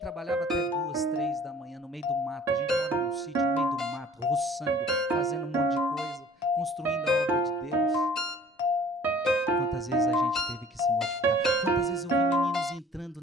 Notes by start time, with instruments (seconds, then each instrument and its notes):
Already playing: marimba D#5
0.29 grand piano C5
0.50 grand piano F4, marimba C5, violin D#6
0.72 marimba A5
0.94 grand piano D#4
1.16 marimba F5
2.03 marimba F5
2.47 grand piano C#5
2.69 marimba C5, grand piano C5, violin F6
2.91 grand piano F4, marimba A#5
3.35 grand piano C#4, marimba F5
3.57 marimba C6
3.79 violin F5
4.22 marimba F5
4.67 grand piano C#5
4.88 marimba C5, grand piano C5, violin F6
5.10 grand piano F4, marimba A#5
5.54 grand piano C#4, marimba F5
5.77 marimba C6
5.97 violin F5
6.42 marimba F5
6.85 grand piano D#5
7.07 grand piano C5, marimba C5, violin D#6
7.29 grand piano F4, marimba A5
7.72 grand piano D#4, marimba F5
7.94 marimba C6
8.16 violin F6
8.59 marimba F5
9.04 grand piano D#5
9.25 marimba C5, grand piano C5, violin D#6
9.47 grand piano F4, marimba A5
9.92 grand piano D#4, marimba F5
10.13 marimba C6
10.35 violin F6
10.79 marimba F5
11.01 violin F5
11.24 grand piano C#5
11.45 marimba C5, grand piano C5, violin F6
11.66 grand piano F4, marimba A#5
12.10 grand piano C#4, marimba F5
12.32 marimba C6
12.54 violin F5